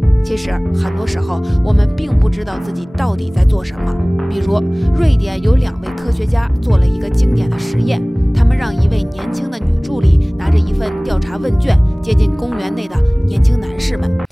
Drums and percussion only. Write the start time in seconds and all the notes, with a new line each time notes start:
0.03 kick, closed hi-hat
0.25 closed hi-hat
0.45 closed hi-hat
0.66 closed hi-hat
0.86 clap, closed hi-hat
1.08 closed hi-hat
1.28 closed hi-hat
1.49 kick, closed hi-hat
1.69 kick, closed hi-hat
1.91 closed hi-hat
2.11 kick, closed hi-hat
2.33 closed hi-hat
2.53 clap, closed hi-hat
2.75 closed hi-hat
2.95 closed hi-hat
3.16 closed hi-hat
3.36 kick, closed hi-hat
3.58 closed hi-hat
3.78 clap, closed hi-hat
4.00 closed hi-hat
4.20 clap, closed hi-hat
4.41 closed hi-hat
4.62 closed hi-hat
4.82 kick, closed hi-hat
5.03 kick, closed hi-hat
5.25 closed hi-hat
5.45 kick, closed hi-hat
5.66 closed hi-hat
5.87 clap, closed hi-hat
6.08 closed hi-hat
6.28 kick, closed hi-hat
6.50 closed hi-hat
6.70 kick, closed hi-hat
6.91 closed hi-hat
7.11 closed hi-hat
7.33 closed hi-hat
7.53 clap, closed hi-hat
7.74 closed hi-hat
7.95 closed hi-hat
8.16 kick, closed hi-hat
8.36 kick, closed hi-hat
8.57 closed hi-hat
8.78 kick, closed hi-hat
8.99 closed hi-hat
9.19 clap, closed hi-hat
9.41 closed hi-hat
9.61 closed hi-hat
9.82 closed hi-hat
10.03 kick, closed hi-hat
10.24 closed hi-hat
10.45 clap, closed hi-hat
10.66 closed hi-hat
10.87 clap, closed hi-hat
11.08 closed hi-hat
11.28 closed hi-hat
11.49 kick, closed hi-hat
11.69 kick, closed hi-hat
11.91 closed hi-hat
12.11 kick, closed hi-hat
12.33 closed hi-hat
12.53 clap, closed hi-hat
12.75 closed hi-hat
12.94 kick, closed hi-hat
13.16 closed hi-hat
13.36 kick, closed hi-hat, cabasa
13.58 closed hi-hat
13.78 closed hi-hat, cabasa
13.99 closed hi-hat, cabasa
14.20 clap, closed hi-hat